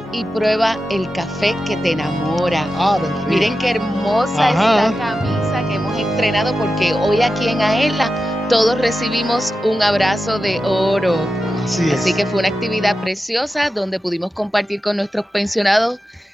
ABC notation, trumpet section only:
X:1
M:4/4
L:1/16
Q:1/4=92
K:Abmix
V:1 name="Trumpet section"
G2 B2 d2 B B B2 B2 d2 d e | d2 d2 d2 g d d6 d f | e4 a4 a4 f2 e e | e6 e2 c4 z4 |
_c4 G2 B c e4 c2 G A |]